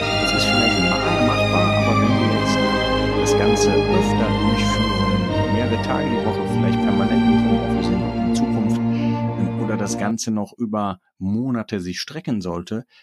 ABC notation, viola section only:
X:1
M:3/4
L:1/16
Q:1/4=54
K:Bbmix
V:1 name="Viola section"
f4 e3 d c4 | A3 B c4 B3 G | G4 F4 z4 |]